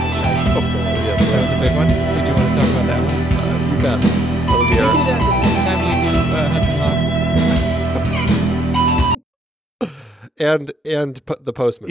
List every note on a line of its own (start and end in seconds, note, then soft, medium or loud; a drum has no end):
0.00 0.21 E1 medium
0.00 1.86 B3 medium
0.00 1.86 E4 medium
0.00 1.86 G4 medium
0.00 0.24 A5 medium
0.12 0.17 E5 medium
0.24 0.46 E1 medium
0.24 0.39 G5 medium
0.24 ride medium
0.35 0.44 E5 medium
0.47 0.93 E1 medium
0.47 2.56 E5 loud
0.47 kick loud
0.47 ride medium
0.95 1.17 E1 medium
0.95 ride medium
1.17 1.63 E1 medium
1.17 snare loud
1.17 ride medium
1.66 1.88 E2 medium
1.66 kick medium
1.66 ride medium
1.89 2.35 E1 medium
1.89 4.70 G3 medium
1.89 4.70 B3 medium
1.89 4.70 E4 medium
1.89 kick loud
1.89 ride medium
2.37 2.58 E1 medium
2.37 ride medium
2.60 3.27 E1 medium
2.60 snare loud
2.60 ride medium
3.09 ride medium
3.31 3.77 E1 medium
3.31 kick loud
3.31 ride loud
3.79 4.00 E1 medium
3.79 snare soft
3.79 ride medium
4.01 4.47 E1 medium
4.01 snare loud
4.01 ride medium
4.48 4.72 E1 medium
4.48 4.61 B5 medium
4.48 kick medium
4.48 ride medium
4.61 4.70 D6 medium
4.71 5.19 E1 medium
4.71 7.53 E3 medium
4.71 7.53 G3 medium
4.71 7.53 B3 medium
4.71 7.53 E4 medium
4.71 4.88 A5 medium
4.71 kick loud
4.71 ride loud
4.84 4.94 B5 medium
4.96 5.05 A5 medium
5.06 5.12 A5 medium
5.20 5.41 B1 medium
5.20 5.35 B5 medium
5.20 kick medium
5.20 ride medium
5.31 5.41 G5 medium
5.42 5.89 E1 medium
5.42 5.55 A5 medium
5.42 snare loud
5.42 ride medium
5.56 5.67 G5 loud
5.67 5.92 A5 medium
5.79 5.85 E5 medium
5.91 6.13 E1 medium
5.91 6.07 G5 medium
5.91 ride medium
6.04 6.13 E5 medium
6.14 6.60 E1 medium
6.14 8.23 E5 loud
6.14 kick loud
6.14 ride medium
6.63 6.85 E1 medium
6.63 kick medium
6.63 ride medium
6.85 7.31 E1 medium
6.85 high tom medium
7.33 7.55 E2 medium
7.33 snare medium
7.47 snare medium
7.56 8.02 E1 medium
7.56 9.15 G3 medium
7.56 9.15 B3 medium
7.56 9.15 E4 medium
7.56 kick loud
7.56 ride medium
8.04 8.26 E1 medium
8.04 ride medium
8.27 8.95 E1 medium
8.27 snare loud
8.27 ride medium
8.75 8.91 B5 medium
8.75 ride medium
8.87 8.96 A5 medium
8.98 9.15 E1 medium
8.98 9.11 B5 medium
8.98 kick loud
8.98 ride medium
9.11 9.15 A#5 medium